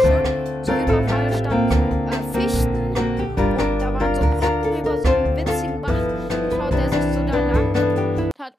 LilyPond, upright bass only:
\new Staff \with { instrumentName = "Upright bass" } { \clef bass \time 4/4 \key d \minor \tempo 4 = 144 d,8 d,4. a,,2 | d,8 d,4. ais,,2 | g,,8 g,,4. d,2 | d,8 d,4. g,,2 |
c,8 c,4. g,2 | }